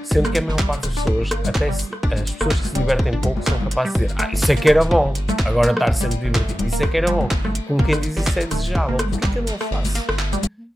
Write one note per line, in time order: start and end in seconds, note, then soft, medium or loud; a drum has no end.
0.11 0.40 G1 loud
0.11 kick loud
0.11 ride medium
0.25 0.27 A#3 medium
0.25 cross-stick medium
0.25 shaker soft
0.35 closed hi-hat loud
0.35 ride medium
0.35 shaker soft
0.48 0.76 G1 loud
0.48 snare medium
0.59 0.62 G3 medium
0.59 kick loud
0.59 snare loud
0.59 clap loud
0.59 ride medium
0.73 closed hi-hat soft
0.73 ride soft
0.73 shaker soft
0.83 1.12 D1 medium
0.83 cross-stick soft
0.83 closed hi-hat medium
0.83 ride medium
0.83 shaker soft
0.97 0.99 D4 medium
0.97 snare soft
0.97 shaker soft
1.07 kick loud
1.07 ride loud
1.21 1.49 G1 medium
1.31 1.34 A#3 medium
1.31 cross-stick medium
1.31 closed hi-hat loud
1.31 ride medium
1.31 shaker soft
1.45 low conga medium
1.45 shaker soft
1.55 1.84 G1 loud
1.55 kick loud
1.55 snare loud
1.55 clap medium
1.55 ride medium
1.69 1.71 G3 medium
1.79 closed hi-hat medium
1.79 ride medium
1.79 shaker soft
1.93 cross-stick soft
2.03 2.32 G1 loud
2.03 2.06 D4 medium
2.03 kick loud
2.03 ride loud
2.17 high conga medium
2.17 shaker soft
2.27 closed hi-hat loud
2.27 ride medium
2.27 shaker soft
2.41 2.69 G1 medium
2.41 2.43 A#3 medium
2.41 cross-stick medium
2.50 kick loud
2.50 snare loud
2.50 clap medium
2.50 ride medium
2.65 closed hi-hat soft
2.65 high conga medium
2.65 shaker soft
2.75 3.04 D1 medium
2.75 2.78 G3 medium
2.75 closed hi-hat loud
2.75 ride medium
2.75 low conga medium
2.89 shaker soft
2.99 kick loud
2.99 cross-stick soft
2.99 ride medium
3.13 3.41 G1 medium
3.13 3.15 D4 medium
3.23 kick medium
3.23 closed hi-hat medium
3.23 ride medium
3.23 low conga medium
3.37 high conga medium
3.46 3.76 G1 loud
3.46 3.50 A#3 medium
3.46 kick loud
3.46 cross-stick medium
3.46 snare loud
3.46 clap medium
3.46 ride medium
3.61 low conga medium
3.71 closed hi-hat medium
3.71 ride medium
3.85 3.87 G3 medium
3.95 4.24 G1 loud
3.95 kick loud
3.95 ride medium
4.09 shaker soft
4.19 4.23 A3 medium
4.19 cross-stick soft
4.19 closed hi-hat medium
4.19 ride medium
4.19 shaker soft
4.33 4.61 G1 loud
4.33 snare soft
4.43 kick loud
4.43 snare loud
4.43 clap medium
4.43 ride medium
4.57 4.59 A#3 medium
4.57 closed hi-hat soft
4.57 ride soft
4.57 shaker soft
4.67 4.96 D1 medium
4.67 cross-stick medium
4.67 closed hi-hat medium
4.67 ride medium
4.67 shaker soft
4.81 snare soft
4.81 shaker soft
4.91 4.94 G3 medium
4.91 kick loud
4.91 ride medium
5.05 5.32 G1 medium
5.15 closed hi-hat medium
5.15 ride medium
5.15 shaker soft
5.29 5.32 A3 medium
5.29 cross-stick soft
5.29 low conga medium
5.29 shaker soft
5.39 5.68 G1 loud
5.39 kick loud
5.39 snare loud
5.39 clap medium
5.39 ride medium
5.63 5.66 A#3 medium
5.63 closed hi-hat medium
5.63 ride medium
5.63 shaker soft
5.77 cross-stick medium
5.87 6.16 G1 loud
5.87 kick loud
5.87 ride medium
6.01 6.03 G3 medium
6.01 high conga soft
6.01 shaker soft
6.11 closed hi-hat medium
6.11 ride medium
6.11 shaker soft
6.25 6.52 G1 medium
6.35 6.39 A3 medium
6.35 kick loud
6.35 cross-stick soft
6.35 snare loud
6.35 clap medium
6.35 ride medium
6.49 closed hi-hat soft
6.49 high conga medium
6.49 shaker soft
6.59 6.88 D1 medium
6.59 closed hi-hat medium
6.59 ride medium
6.59 low conga medium
6.73 6.75 A#3 medium
6.73 shaker soft
6.83 kick loud
6.83 cross-stick medium
6.83 ride medium
6.97 7.25 G1 medium
7.07 7.10 G3 medium
7.07 closed hi-hat medium
7.07 ride medium
7.21 high conga medium
7.31 7.60 G1 loud
7.31 kick loud
7.31 snare loud
7.31 clap medium
7.31 ride medium
7.45 7.48 A3 medium
7.45 cross-stick soft
7.45 low conga medium
7.55 closed hi-hat medium
7.55 ride medium
7.79 8.08 G1 loud
7.79 7.82 A#3 medium
7.79 kick loud
7.79 ride medium
7.93 cross-stick medium
7.93 shaker soft
8.03 closed hi-hat medium
8.03 ride medium
8.03 shaker soft
8.16 8.45 G1 loud
8.16 8.19 G3 medium
8.16 snare medium
8.27 kick loud
8.27 snare loud
8.27 clap medium
8.27 ride medium
8.41 closed hi-hat soft
8.41 ride soft
8.41 shaker soft
8.51 8.80 D1 medium
8.51 8.55 A3 medium
8.51 cross-stick soft
8.51 closed hi-hat medium
8.51 ride medium
8.51 shaker medium
8.65 snare medium
8.65 shaker soft
8.75 kick loud
8.75 ride medium
8.89 9.17 G1 medium
8.89 8.91 A#3 medium
8.99 cross-stick medium
8.99 closed hi-hat medium
8.99 ride medium
8.99 shaker soft
9.13 low conga medium
9.13 shaker medium
9.23 9.52 G1 loud
9.23 9.26 G3 medium
9.23 kick loud
9.23 snare loud
9.23 clap medium
9.23 ride medium
9.47 snare loud
9.47 closed hi-hat medium
9.47 ride medium
9.47 shaker soft
9.60 9.64 A3 medium
9.60 cross-stick soft
9.60 snare loud
9.60 ride medium
9.71 10.00 G1 loud
9.71 snare loud
9.71 ride medium
9.84 snare loud
9.84 ride medium
9.84 high conga soft
9.84 shaker soft
9.95 9.98 A#3 medium
9.95 snare loud
9.95 closed hi-hat medium
9.95 ride medium
9.95 shaker soft
10.09 10.37 G1 loud
10.09 cross-stick medium
10.09 snare loud
10.09 ride medium
10.19 snare loud
10.19 clap loud
10.19 ride loud
10.33 10.35 G3 medium
10.33 closed hi-hat soft
10.33 high conga medium
10.33 shaker soft
10.43 10.47 D1 medium
10.43 closed hi-hat medium
10.43 ride medium
10.43 low conga medium
10.43 shaker medium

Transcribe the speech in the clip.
Sendo que a maior parte das pessoas, até se, as pessoas que se divertem pouco, são capazes de dizer ah, isso é que era bom, agora estar sempre divertido, isso é que era bom. Como quem diz isso é desejável. Porquê é que eu não o faço? Uhum.